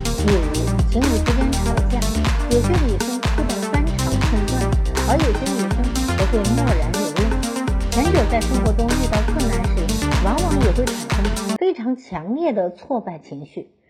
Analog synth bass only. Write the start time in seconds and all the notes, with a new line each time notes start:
Already playing: D#1
0.18 D#2
0.55 A#1
0.92 D#1
1.41 D#1
1.77 G1
2.15 D2
2.51 G1
2.89 G1
3.38 F1
3.74 C2
4.12 G1
4.48 A#1
4.85 C2
5.35 G1
5.71 A#1
6.08 F2
6.45 A#1
6.82 A#1
7.31 F1
7.68 D#1
8.05 D#2
8.41 A#1
8.79 D#1
9.28 D#1
9.64 G1
10.02 D2
10.38 G1
10.76 G1
11.25 F1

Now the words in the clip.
例如，情侣之间吵架，有些女生哭到肝肠寸断，而有些女生则会默然流泪。前者在生活中遇到困难时，往往也会产生非常强烈的挫败情绪。